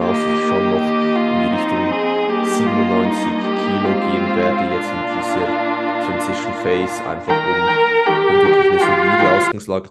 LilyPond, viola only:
\new Staff \with { instrumentName = "Viola" } { \time 3/4 \key ees \major \tempo 4 = 78 bes2 c'4 | bes4 bes4 c'4 | d'2~ d'8. r16 | bes'4 g'4 f'4 | }